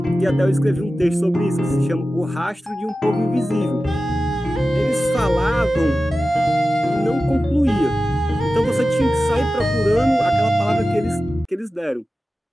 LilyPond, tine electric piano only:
<<
  \new Staff \with { instrumentName = "Tine electric piano" } { \time 4/4 \key aes \major \tempo 4 = 126 r1 | r4. aes''8 g''8 f''8 ees''8 des''8 | r1 | r2 r8 g''8 f''8 des''8 |
r1 | r1 | }
  \new Staff \with { instrumentName = "Tine electric piano" } { \time 4/4 \key aes \major <c f bes ees' f'>8 <f bes c' ees' bes'>4.~ <f bes c' ees' bes'>16 r8 <c f bes ees' aes'>8 <c f bes ees' aes'>8.~ | <c f bes ees' aes'>4 r4 r16 <c f bes ees' f'>8. r16 <c f bes ees' aes'>8 r16 | <c f bes ees' aes'>4 r16 <c f bes ees' f'>8. r16 <c f bes ees' aes'>4. r16 | <c f bes ees' aes'>4 r16 <c f bes ees' bes'>8. r16 <c f bes ees' f'>4. r16 |
<c f bes ees' aes'>4 r16 <c f bes ees' bes'>8. r16 <c f bes ees' bes'>4. r16 | <c f bes ees' bes'>4 r16 <c f bes ees' aes'>8. r16 <c f bes ees' f'>4. r16 | }
>>